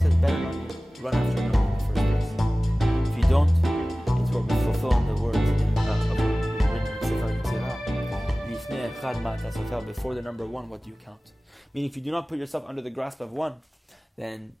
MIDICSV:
0, 0, Header, 1, 8, 480
1, 0, Start_track
1, 0, Tempo, 843882
1, 1356, Time_signature, 4, 2, 24, 8
1, 8001, End_track
2, 0, Start_track
2, 0, Title_t, "Tonewheel organ"
2, 0, Program_c, 0, 16
2, 3285, Note_on_c, 0, 69, 82
2, 3766, Note_on_c, 0, 72, 93
2, 3774, Note_off_c, 0, 69, 0
2, 4217, Note_off_c, 0, 72, 0
2, 4247, Note_on_c, 0, 74, 111
2, 5207, Note_on_c, 0, 71, 79
2, 5229, Note_off_c, 0, 74, 0
2, 5898, Note_off_c, 0, 71, 0
2, 6164, Note_on_c, 0, 69, 108
2, 6857, Note_off_c, 0, 69, 0
2, 8001, End_track
3, 0, Start_track
3, 0, Title_t, "Grand piano"
3, 0, Program_c, 1, 0
3, 154, Note_on_c, 1, 60, 94
3, 156, Note_on_c, 1, 64, 86
3, 159, Note_on_c, 1, 67, 86
3, 161, Note_on_c, 1, 69, 99
3, 273, Note_off_c, 1, 60, 0
3, 274, Note_off_c, 1, 64, 0
3, 275, Note_off_c, 1, 67, 0
3, 276, Note_off_c, 1, 69, 0
3, 634, Note_on_c, 1, 59, 86
3, 636, Note_on_c, 1, 62, 84
3, 638, Note_on_c, 1, 66, 79
3, 640, Note_on_c, 1, 69, 98
3, 753, Note_off_c, 1, 59, 0
3, 754, Note_off_c, 1, 62, 0
3, 755, Note_off_c, 1, 66, 0
3, 756, Note_off_c, 1, 69, 0
3, 1114, Note_on_c, 1, 59, 95
3, 1116, Note_on_c, 1, 62, 83
3, 1118, Note_on_c, 1, 66, 88
3, 1121, Note_on_c, 1, 69, 102
3, 1233, Note_off_c, 1, 59, 0
3, 1234, Note_off_c, 1, 62, 0
3, 1235, Note_off_c, 1, 66, 0
3, 1236, Note_off_c, 1, 69, 0
3, 1593, Note_on_c, 1, 60, 86
3, 1595, Note_on_c, 1, 64, 77
3, 1597, Note_on_c, 1, 67, 81
3, 1600, Note_on_c, 1, 69, 98
3, 1712, Note_off_c, 1, 60, 0
3, 1713, Note_off_c, 1, 64, 0
3, 1714, Note_off_c, 1, 67, 0
3, 1715, Note_off_c, 1, 69, 0
3, 2072, Note_on_c, 1, 60, 91
3, 2075, Note_on_c, 1, 64, 81
3, 2077, Note_on_c, 1, 67, 83
3, 2080, Note_on_c, 1, 69, 93
3, 2191, Note_off_c, 1, 60, 0
3, 2192, Note_off_c, 1, 64, 0
3, 2193, Note_off_c, 1, 67, 0
3, 2195, Note_off_c, 1, 69, 0
3, 2551, Note_on_c, 1, 59, 88
3, 2552, Note_on_c, 1, 62, 82
3, 2555, Note_on_c, 1, 66, 77
3, 2557, Note_on_c, 1, 69, 102
3, 2670, Note_off_c, 1, 59, 0
3, 2671, Note_off_c, 1, 62, 0
3, 2672, Note_off_c, 1, 66, 0
3, 2673, Note_off_c, 1, 69, 0
3, 3031, Note_on_c, 1, 59, 95
3, 3034, Note_on_c, 1, 62, 89
3, 3036, Note_on_c, 1, 66, 87
3, 3039, Note_on_c, 1, 69, 107
3, 3150, Note_off_c, 1, 59, 0
3, 3151, Note_off_c, 1, 62, 0
3, 3153, Note_off_c, 1, 66, 0
3, 3154, Note_off_c, 1, 69, 0
3, 3510, Note_on_c, 1, 60, 84
3, 3512, Note_on_c, 1, 64, 82
3, 3514, Note_on_c, 1, 67, 79
3, 3517, Note_on_c, 1, 69, 96
3, 3629, Note_off_c, 1, 60, 0
3, 3630, Note_off_c, 1, 64, 0
3, 3632, Note_off_c, 1, 67, 0
3, 3633, Note_off_c, 1, 69, 0
3, 3990, Note_on_c, 1, 60, 84
3, 3992, Note_on_c, 1, 64, 83
3, 3995, Note_on_c, 1, 67, 82
3, 3996, Note_on_c, 1, 69, 98
3, 4109, Note_off_c, 1, 60, 0
3, 4110, Note_off_c, 1, 64, 0
3, 4112, Note_off_c, 1, 67, 0
3, 4112, Note_off_c, 1, 69, 0
3, 4470, Note_on_c, 1, 59, 89
3, 4473, Note_on_c, 1, 62, 80
3, 4475, Note_on_c, 1, 66, 88
3, 4477, Note_on_c, 1, 69, 91
3, 4589, Note_off_c, 1, 59, 0
3, 4591, Note_off_c, 1, 62, 0
3, 4591, Note_off_c, 1, 66, 0
3, 4593, Note_off_c, 1, 69, 0
3, 4951, Note_on_c, 1, 59, 99
3, 4953, Note_on_c, 1, 62, 93
3, 4954, Note_on_c, 1, 66, 83
3, 4958, Note_on_c, 1, 69, 100
3, 5070, Note_off_c, 1, 59, 0
3, 5071, Note_off_c, 1, 62, 0
3, 5071, Note_off_c, 1, 66, 0
3, 5073, Note_off_c, 1, 69, 0
3, 5430, Note_on_c, 1, 60, 88
3, 5432, Note_on_c, 1, 64, 76
3, 5435, Note_on_c, 1, 67, 84
3, 5436, Note_on_c, 1, 69, 103
3, 5549, Note_off_c, 1, 60, 0
3, 5550, Note_off_c, 1, 64, 0
3, 5552, Note_off_c, 1, 67, 0
3, 5552, Note_off_c, 1, 69, 0
3, 5912, Note_on_c, 1, 60, 88
3, 5916, Note_on_c, 1, 64, 86
3, 5916, Note_on_c, 1, 67, 88
3, 5919, Note_on_c, 1, 69, 101
3, 6030, Note_off_c, 1, 60, 0
3, 6032, Note_off_c, 1, 64, 0
3, 6032, Note_off_c, 1, 67, 0
3, 6034, Note_off_c, 1, 69, 0
3, 6393, Note_on_c, 1, 59, 81
3, 6395, Note_on_c, 1, 62, 80
3, 6398, Note_on_c, 1, 66, 79
3, 6399, Note_on_c, 1, 69, 93
3, 6511, Note_off_c, 1, 59, 0
3, 6512, Note_off_c, 1, 62, 0
3, 6513, Note_off_c, 1, 66, 0
3, 6514, Note_off_c, 1, 69, 0
3, 6872, Note_on_c, 1, 59, 84
3, 6875, Note_on_c, 1, 62, 81
3, 6877, Note_on_c, 1, 66, 86
3, 6878, Note_on_c, 1, 69, 94
3, 6991, Note_off_c, 1, 59, 0
3, 6992, Note_off_c, 1, 62, 0
3, 6993, Note_off_c, 1, 66, 0
3, 6994, Note_off_c, 1, 69, 0
3, 8001, End_track
4, 0, Start_track
4, 0, Title_t, "Clean electric guitar"
4, 0, Program_c, 2, 27
4, 158, Note_on_c, 2, 55, 80
4, 163, Note_on_c, 2, 60, 92
4, 166, Note_on_c, 2, 64, 109
4, 241, Note_off_c, 2, 55, 0
4, 244, Note_off_c, 2, 60, 0
4, 245, Note_off_c, 2, 64, 0
4, 641, Note_on_c, 2, 57, 85
4, 645, Note_on_c, 2, 62, 84
4, 649, Note_on_c, 2, 66, 103
4, 723, Note_off_c, 2, 57, 0
4, 724, Note_off_c, 2, 62, 0
4, 726, Note_off_c, 2, 66, 0
4, 777, Note_on_c, 2, 66, 70
4, 783, Note_on_c, 2, 62, 59
4, 787, Note_on_c, 2, 57, 53
4, 824, Note_off_c, 2, 66, 0
4, 826, Note_off_c, 2, 62, 0
4, 828, Note_off_c, 2, 57, 0
4, 1118, Note_on_c, 2, 57, 83
4, 1122, Note_on_c, 2, 62, 82
4, 1125, Note_on_c, 2, 66, 96
4, 1201, Note_off_c, 2, 57, 0
4, 1203, Note_off_c, 2, 62, 0
4, 1205, Note_off_c, 2, 66, 0
4, 1597, Note_on_c, 2, 60, 86
4, 1603, Note_on_c, 2, 64, 84
4, 1607, Note_on_c, 2, 67, 97
4, 1680, Note_off_c, 2, 60, 0
4, 1683, Note_off_c, 2, 64, 0
4, 1685, Note_off_c, 2, 67, 0
4, 2073, Note_on_c, 2, 60, 83
4, 2078, Note_on_c, 2, 64, 78
4, 2081, Note_on_c, 2, 67, 80
4, 2158, Note_off_c, 2, 60, 0
4, 2160, Note_off_c, 2, 64, 0
4, 2162, Note_off_c, 2, 67, 0
4, 2557, Note_on_c, 2, 57, 83
4, 2560, Note_on_c, 2, 62, 83
4, 2565, Note_on_c, 2, 66, 89
4, 2639, Note_off_c, 2, 57, 0
4, 2641, Note_off_c, 2, 62, 0
4, 2643, Note_off_c, 2, 66, 0
4, 3037, Note_on_c, 2, 57, 84
4, 3042, Note_on_c, 2, 62, 93
4, 3046, Note_on_c, 2, 66, 100
4, 3120, Note_off_c, 2, 57, 0
4, 3122, Note_off_c, 2, 62, 0
4, 3124, Note_off_c, 2, 66, 0
4, 3517, Note_on_c, 2, 60, 81
4, 3521, Note_on_c, 2, 64, 85
4, 3527, Note_on_c, 2, 67, 93
4, 3599, Note_off_c, 2, 60, 0
4, 3601, Note_off_c, 2, 64, 0
4, 3604, Note_off_c, 2, 67, 0
4, 3997, Note_on_c, 2, 60, 91
4, 4002, Note_on_c, 2, 64, 91
4, 4005, Note_on_c, 2, 67, 93
4, 4079, Note_off_c, 2, 60, 0
4, 4081, Note_off_c, 2, 64, 0
4, 4083, Note_off_c, 2, 67, 0
4, 4476, Note_on_c, 2, 57, 85
4, 4481, Note_on_c, 2, 62, 90
4, 4485, Note_on_c, 2, 66, 90
4, 4559, Note_off_c, 2, 57, 0
4, 4561, Note_off_c, 2, 62, 0
4, 4563, Note_off_c, 2, 66, 0
4, 4955, Note_on_c, 2, 57, 83
4, 4960, Note_on_c, 2, 62, 107
4, 4964, Note_on_c, 2, 66, 102
4, 5038, Note_off_c, 2, 57, 0
4, 5041, Note_off_c, 2, 62, 0
4, 5042, Note_off_c, 2, 66, 0
4, 5434, Note_on_c, 2, 60, 90
4, 5439, Note_on_c, 2, 64, 89
4, 5444, Note_on_c, 2, 67, 93
4, 5517, Note_off_c, 2, 60, 0
4, 5520, Note_off_c, 2, 64, 0
4, 5523, Note_off_c, 2, 67, 0
4, 5915, Note_on_c, 2, 60, 72
4, 5918, Note_on_c, 2, 64, 77
4, 5923, Note_on_c, 2, 67, 79
4, 5998, Note_off_c, 2, 60, 0
4, 6000, Note_off_c, 2, 64, 0
4, 6002, Note_off_c, 2, 67, 0
4, 6397, Note_on_c, 2, 57, 87
4, 6401, Note_on_c, 2, 62, 89
4, 6405, Note_on_c, 2, 66, 94
4, 6479, Note_off_c, 2, 57, 0
4, 6481, Note_off_c, 2, 62, 0
4, 6483, Note_off_c, 2, 66, 0
4, 6878, Note_on_c, 2, 57, 77
4, 6883, Note_on_c, 2, 62, 90
4, 6885, Note_on_c, 2, 66, 98
4, 6960, Note_off_c, 2, 57, 0
4, 6962, Note_off_c, 2, 62, 0
4, 6963, Note_off_c, 2, 66, 0
4, 8001, End_track
5, 0, Start_track
5, 0, Title_t, "Clav"
5, 0, Program_c, 3, 7
5, 0, Note_on_c, 3, 52, 78
5, 62, Note_off_c, 3, 52, 0
5, 638, Note_on_c, 3, 47, 72
5, 781, Note_off_c, 3, 47, 0
5, 877, Note_on_c, 3, 43, 89
5, 1021, Note_off_c, 3, 43, 0
5, 1118, Note_on_c, 3, 44, 67
5, 1202, Note_off_c, 3, 44, 0
5, 1358, Note_on_c, 3, 45, 93
5, 1501, Note_off_c, 3, 45, 0
5, 1597, Note_on_c, 3, 45, 80
5, 1681, Note_off_c, 3, 45, 0
5, 1838, Note_on_c, 3, 52, 78
5, 1981, Note_off_c, 3, 52, 0
5, 2316, Note_on_c, 3, 47, 81
5, 2460, Note_off_c, 3, 47, 0
5, 2557, Note_on_c, 3, 45, 76
5, 2641, Note_off_c, 3, 45, 0
5, 2798, Note_on_c, 3, 42, 90
5, 2941, Note_off_c, 3, 42, 0
5, 3037, Note_on_c, 3, 44, 75
5, 3180, Note_off_c, 3, 44, 0
5, 3277, Note_on_c, 3, 45, 90
5, 3420, Note_off_c, 3, 45, 0
5, 3518, Note_on_c, 3, 45, 85
5, 3601, Note_off_c, 3, 45, 0
5, 3757, Note_on_c, 3, 43, 76
5, 3840, Note_off_c, 3, 43, 0
5, 3997, Note_on_c, 3, 45, 74
5, 4140, Note_off_c, 3, 45, 0
5, 4235, Note_on_c, 3, 47, 92
5, 4319, Note_off_c, 3, 47, 0
5, 4476, Note_on_c, 3, 47, 70
5, 4559, Note_off_c, 3, 47, 0
5, 4616, Note_on_c, 3, 43, 76
5, 4675, Note_off_c, 3, 43, 0
5, 5195, Note_on_c, 3, 45, 94
5, 5339, Note_off_c, 3, 45, 0
5, 5434, Note_on_c, 3, 45, 81
5, 5518, Note_off_c, 3, 45, 0
5, 5674, Note_on_c, 3, 43, 70
5, 5758, Note_off_c, 3, 43, 0
5, 5916, Note_on_c, 3, 45, 73
5, 6059, Note_off_c, 3, 45, 0
5, 6153, Note_on_c, 3, 47, 80
5, 6238, Note_off_c, 3, 47, 0
5, 6394, Note_on_c, 3, 45, 70
5, 6479, Note_off_c, 3, 45, 0
5, 6536, Note_on_c, 3, 43, 70
5, 6595, Note_off_c, 3, 43, 0
5, 6637, Note_on_c, 3, 45, 92
5, 6780, Note_off_c, 3, 45, 0
5, 6874, Note_on_c, 3, 46, 67
5, 6958, Note_off_c, 3, 46, 0
5, 8001, End_track
6, 0, Start_track
6, 0, Title_t, "Fingered electric bass"
6, 0, Program_c, 4, 33
6, 0, Note_on_c, 4, 40, 83
6, 132, Note_off_c, 4, 40, 0
6, 639, Note_on_c, 4, 35, 88
6, 852, Note_off_c, 4, 35, 0
6, 875, Note_on_c, 4, 31, 87
6, 1090, Note_off_c, 4, 31, 0
6, 1118, Note_on_c, 4, 32, 84
6, 1243, Note_off_c, 4, 32, 0
6, 1358, Note_on_c, 4, 33, 90
6, 1571, Note_off_c, 4, 33, 0
6, 1598, Note_on_c, 4, 33, 92
6, 1722, Note_off_c, 4, 33, 0
6, 1836, Note_on_c, 4, 40, 88
6, 2050, Note_off_c, 4, 40, 0
6, 2317, Note_on_c, 4, 35, 91
6, 2530, Note_off_c, 4, 35, 0
6, 2557, Note_on_c, 4, 33, 89
6, 2682, Note_off_c, 4, 33, 0
6, 2796, Note_on_c, 4, 30, 92
6, 3009, Note_off_c, 4, 30, 0
6, 3038, Note_on_c, 4, 32, 89
6, 3251, Note_off_c, 4, 32, 0
6, 3277, Note_on_c, 4, 33, 93
6, 3490, Note_off_c, 4, 33, 0
6, 3517, Note_on_c, 4, 33, 103
6, 3641, Note_off_c, 4, 33, 0
6, 3756, Note_on_c, 4, 31, 95
6, 3881, Note_off_c, 4, 31, 0
6, 3999, Note_on_c, 4, 33, 86
6, 4211, Note_off_c, 4, 33, 0
6, 4238, Note_on_c, 4, 35, 103
6, 4362, Note_off_c, 4, 35, 0
6, 4478, Note_on_c, 4, 35, 96
6, 4601, Note_off_c, 4, 35, 0
6, 4616, Note_on_c, 4, 31, 84
6, 4704, Note_off_c, 4, 31, 0
6, 5196, Note_on_c, 4, 33, 103
6, 5410, Note_off_c, 4, 33, 0
6, 5436, Note_on_c, 4, 33, 100
6, 5560, Note_off_c, 4, 33, 0
6, 5675, Note_on_c, 4, 31, 86
6, 5800, Note_off_c, 4, 31, 0
6, 5916, Note_on_c, 4, 33, 89
6, 6130, Note_off_c, 4, 33, 0
6, 6155, Note_on_c, 4, 35, 93
6, 6280, Note_off_c, 4, 35, 0
6, 6396, Note_on_c, 4, 33, 88
6, 6521, Note_off_c, 4, 33, 0
6, 6535, Note_on_c, 4, 31, 79
6, 6624, Note_off_c, 4, 31, 0
6, 6633, Note_on_c, 4, 33, 93
6, 6848, Note_off_c, 4, 33, 0
6, 6873, Note_on_c, 4, 34, 91
6, 6999, Note_off_c, 4, 34, 0
6, 8001, End_track
7, 0, Start_track
7, 0, Title_t, "Muted clean electric guitar strokes"
7, 62, Note_on_c, 9, 29, 40
7, 119, Note_off_c, 9, 29, 0
7, 2218, Note_on_c, 9, 29, 53
7, 2275, Note_off_c, 9, 29, 0
7, 2458, Note_on_c, 9, 29, 47
7, 2515, Note_off_c, 9, 29, 0
7, 5096, Note_on_c, 9, 29, 43
7, 5153, Note_off_c, 9, 29, 0
7, 8001, End_track
8, 0, Start_track
8, 0, Title_t, "Drums"
8, 62, Note_on_c, 9, 42, 45
8, 119, Note_off_c, 9, 42, 0
8, 157, Note_on_c, 9, 42, 62
8, 214, Note_off_c, 9, 42, 0
8, 298, Note_on_c, 9, 42, 51
8, 355, Note_off_c, 9, 42, 0
8, 395, Note_on_c, 9, 60, 71
8, 401, Note_on_c, 9, 42, 70
8, 452, Note_off_c, 9, 60, 0
8, 458, Note_off_c, 9, 42, 0
8, 540, Note_on_c, 9, 42, 51
8, 597, Note_off_c, 9, 42, 0
8, 639, Note_on_c, 9, 42, 75
8, 696, Note_off_c, 9, 42, 0
8, 779, Note_on_c, 9, 42, 52
8, 780, Note_on_c, 9, 60, 85
8, 836, Note_off_c, 9, 42, 0
8, 837, Note_off_c, 9, 60, 0
8, 873, Note_on_c, 9, 60, 75
8, 874, Note_on_c, 9, 42, 76
8, 875, Note_on_c, 9, 36, 115
8, 878, Note_on_c, 9, 37, 123
8, 929, Note_off_c, 9, 60, 0
8, 931, Note_off_c, 9, 42, 0
8, 932, Note_off_c, 9, 36, 0
8, 935, Note_off_c, 9, 37, 0
8, 1019, Note_on_c, 9, 42, 47
8, 1076, Note_off_c, 9, 42, 0
8, 1111, Note_on_c, 9, 60, 72
8, 1111, Note_on_c, 9, 61, 74
8, 1118, Note_on_c, 9, 42, 75
8, 1168, Note_off_c, 9, 60, 0
8, 1168, Note_off_c, 9, 61, 0
8, 1175, Note_off_c, 9, 42, 0
8, 1255, Note_on_c, 9, 42, 48
8, 1312, Note_off_c, 9, 42, 0
8, 1358, Note_on_c, 9, 42, 95
8, 1415, Note_off_c, 9, 42, 0
8, 1498, Note_on_c, 9, 42, 59
8, 1555, Note_off_c, 9, 42, 0
8, 1597, Note_on_c, 9, 42, 76
8, 1654, Note_off_c, 9, 42, 0
8, 1735, Note_on_c, 9, 42, 48
8, 1792, Note_off_c, 9, 42, 0
8, 1835, Note_on_c, 9, 36, 110
8, 1835, Note_on_c, 9, 37, 101
8, 1835, Note_on_c, 9, 42, 96
8, 1891, Note_off_c, 9, 36, 0
8, 1892, Note_off_c, 9, 37, 0
8, 1892, Note_off_c, 9, 42, 0
8, 1979, Note_on_c, 9, 42, 48
8, 2036, Note_off_c, 9, 42, 0
8, 2067, Note_on_c, 9, 61, 75
8, 2075, Note_on_c, 9, 42, 68
8, 2124, Note_off_c, 9, 61, 0
8, 2132, Note_off_c, 9, 42, 0
8, 2217, Note_on_c, 9, 42, 51
8, 2274, Note_off_c, 9, 42, 0
8, 2314, Note_on_c, 9, 60, 70
8, 2319, Note_on_c, 9, 42, 78
8, 2370, Note_off_c, 9, 60, 0
8, 2375, Note_off_c, 9, 42, 0
8, 2458, Note_on_c, 9, 42, 55
8, 2515, Note_off_c, 9, 42, 0
8, 2557, Note_on_c, 9, 42, 74
8, 2614, Note_off_c, 9, 42, 0
8, 2695, Note_on_c, 9, 42, 53
8, 2698, Note_on_c, 9, 60, 76
8, 2752, Note_off_c, 9, 42, 0
8, 2755, Note_off_c, 9, 60, 0
8, 2791, Note_on_c, 9, 60, 67
8, 2793, Note_on_c, 9, 36, 118
8, 2793, Note_on_c, 9, 42, 75
8, 2796, Note_on_c, 9, 37, 121
8, 2848, Note_off_c, 9, 60, 0
8, 2850, Note_off_c, 9, 36, 0
8, 2850, Note_off_c, 9, 42, 0
8, 2853, Note_off_c, 9, 37, 0
8, 2938, Note_on_c, 9, 42, 47
8, 2995, Note_off_c, 9, 42, 0
8, 3033, Note_on_c, 9, 60, 71
8, 3033, Note_on_c, 9, 61, 73
8, 3037, Note_on_c, 9, 42, 70
8, 3090, Note_off_c, 9, 60, 0
8, 3090, Note_off_c, 9, 61, 0
8, 3094, Note_off_c, 9, 42, 0
8, 3174, Note_on_c, 9, 42, 50
8, 3231, Note_off_c, 9, 42, 0
8, 3277, Note_on_c, 9, 49, 93
8, 3334, Note_off_c, 9, 49, 0
8, 3416, Note_on_c, 9, 60, 49
8, 3418, Note_on_c, 9, 42, 56
8, 3473, Note_off_c, 9, 60, 0
8, 3475, Note_off_c, 9, 42, 0
8, 3517, Note_on_c, 9, 42, 69
8, 3573, Note_off_c, 9, 42, 0
8, 3655, Note_on_c, 9, 42, 50
8, 3712, Note_off_c, 9, 42, 0
8, 3754, Note_on_c, 9, 36, 104
8, 3755, Note_on_c, 9, 37, 94
8, 3755, Note_on_c, 9, 42, 95
8, 3811, Note_off_c, 9, 36, 0
8, 3812, Note_off_c, 9, 37, 0
8, 3812, Note_off_c, 9, 42, 0
8, 3899, Note_on_c, 9, 42, 48
8, 3956, Note_off_c, 9, 42, 0
8, 3989, Note_on_c, 9, 61, 76
8, 3995, Note_on_c, 9, 42, 67
8, 4046, Note_off_c, 9, 61, 0
8, 4052, Note_off_c, 9, 42, 0
8, 4137, Note_on_c, 9, 42, 50
8, 4194, Note_off_c, 9, 42, 0
8, 4234, Note_on_c, 9, 60, 65
8, 4238, Note_on_c, 9, 42, 71
8, 4291, Note_off_c, 9, 60, 0
8, 4295, Note_off_c, 9, 42, 0
8, 4378, Note_on_c, 9, 42, 55
8, 4435, Note_off_c, 9, 42, 0
8, 4477, Note_on_c, 9, 42, 75
8, 4534, Note_off_c, 9, 42, 0
8, 4618, Note_on_c, 9, 42, 54
8, 4675, Note_off_c, 9, 42, 0
8, 4713, Note_on_c, 9, 36, 125
8, 4714, Note_on_c, 9, 42, 76
8, 4714, Note_on_c, 9, 60, 71
8, 4717, Note_on_c, 9, 37, 121
8, 4770, Note_off_c, 9, 36, 0
8, 4771, Note_off_c, 9, 42, 0
8, 4771, Note_off_c, 9, 60, 0
8, 4774, Note_off_c, 9, 37, 0
8, 4857, Note_on_c, 9, 42, 52
8, 4914, Note_off_c, 9, 42, 0
8, 4952, Note_on_c, 9, 60, 72
8, 4952, Note_on_c, 9, 61, 66
8, 4956, Note_on_c, 9, 42, 71
8, 5009, Note_off_c, 9, 60, 0
8, 5009, Note_off_c, 9, 61, 0
8, 5013, Note_off_c, 9, 42, 0
8, 5095, Note_on_c, 9, 42, 50
8, 5152, Note_off_c, 9, 42, 0
8, 5197, Note_on_c, 9, 42, 94
8, 5254, Note_off_c, 9, 42, 0
8, 5336, Note_on_c, 9, 42, 61
8, 5336, Note_on_c, 9, 60, 50
8, 5393, Note_off_c, 9, 42, 0
8, 5393, Note_off_c, 9, 60, 0
8, 5434, Note_on_c, 9, 42, 70
8, 5491, Note_off_c, 9, 42, 0
8, 5574, Note_on_c, 9, 42, 55
8, 5631, Note_off_c, 9, 42, 0
8, 5673, Note_on_c, 9, 36, 112
8, 5673, Note_on_c, 9, 37, 96
8, 5674, Note_on_c, 9, 42, 96
8, 5730, Note_off_c, 9, 36, 0
8, 5730, Note_off_c, 9, 37, 0
8, 5730, Note_off_c, 9, 42, 0
8, 5818, Note_on_c, 9, 42, 46
8, 5875, Note_off_c, 9, 42, 0
8, 5909, Note_on_c, 9, 61, 76
8, 5913, Note_on_c, 9, 42, 65
8, 5966, Note_off_c, 9, 61, 0
8, 5970, Note_off_c, 9, 42, 0
8, 6054, Note_on_c, 9, 42, 49
8, 6111, Note_off_c, 9, 42, 0
8, 6155, Note_on_c, 9, 60, 62
8, 6157, Note_on_c, 9, 42, 63
8, 6212, Note_off_c, 9, 60, 0
8, 6214, Note_off_c, 9, 42, 0
8, 6297, Note_on_c, 9, 42, 56
8, 6354, Note_off_c, 9, 42, 0
8, 6395, Note_on_c, 9, 42, 75
8, 6452, Note_off_c, 9, 42, 0
8, 6534, Note_on_c, 9, 42, 52
8, 6591, Note_off_c, 9, 42, 0
8, 6631, Note_on_c, 9, 42, 68
8, 6632, Note_on_c, 9, 36, 121
8, 6634, Note_on_c, 9, 37, 123
8, 6634, Note_on_c, 9, 60, 69
8, 6688, Note_off_c, 9, 42, 0
8, 6689, Note_off_c, 9, 36, 0
8, 6691, Note_off_c, 9, 37, 0
8, 6691, Note_off_c, 9, 60, 0
8, 6776, Note_on_c, 9, 42, 48
8, 6833, Note_off_c, 9, 42, 0
8, 6874, Note_on_c, 9, 60, 68
8, 6874, Note_on_c, 9, 61, 68
8, 6875, Note_on_c, 9, 42, 67
8, 6931, Note_off_c, 9, 60, 0
8, 6931, Note_off_c, 9, 61, 0
8, 6932, Note_off_c, 9, 42, 0
8, 7011, Note_on_c, 9, 42, 50
8, 7068, Note_off_c, 9, 42, 0
8, 8001, End_track
0, 0, End_of_file